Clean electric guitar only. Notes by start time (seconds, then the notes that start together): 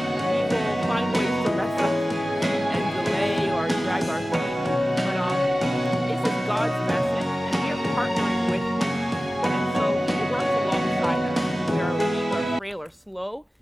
Already playing: F#2 C#3 F#3 B3 D#4 F#4
0.19 F#3 B3 D#4 F#4
0.51 F#3 B3 D#4 F#4
1.15 F#2 C#3 F#3 B3 D#4 F#4
1.46 B3 E4 G#4
1.78 G#3 B3 E4 G#4
2.10 B3 E4 G#4
2.42 G#3 B3 E4 G#4
2.74 B3 E4 G#4
3.05 G#3 B3 E4 G#4
3.70 G#3 B3 E4 G#4
4.02 B3 E4 G#4
4.33 B2 F#3 C#4 D#4 F#4
4.65 C#4 D#4 F#4
4.97 B2 F#3 C#4 D#4 F#4
5.29 C#4 D#4 F#4
5.61 F#3 C#4 D#4 F#4
6.25 B2 F#3 C#4 D#4 F#4
6.57 C#4 D#4 F#4
6.89 F#2 C#3 F#3 A#3 C#4 F#4
7.21 F#3 A#3 C#4 F#4
7.53 F#2 C#3 F#3 A#3 C#4 F#4
7.85 F#3 A#3 C#4 F#4
8.17 F#3 A#3 C#4 F#4
8.81 F#2 C#3 F#3 A#3 C#4 F#4
9.12 F#3 A#3 C#4 F#4
9.45 F#2 C#3 F#3 B3 D#4 F#4
9.76 F#3 B3 D#4 F#4
10.08 F#2 C#3 F#3 B3 D#4 F#4
10.40 F#3 B3 D#4 F#4
10.72 F#3 B3 D#4 F#4
11.36 F#2 C#3 F#3 B3 D#4 F#4
11.68 B3 E4 G#4
12.00 G#3 B3 E4 G#4
12.32 B3 E4 G#4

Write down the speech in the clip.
we will find ways to mess up and delay or drag our feet. But um, this is God's message, and we are partnering with Him. Mhm. And so He works alongside us. We are weak or frail or slow.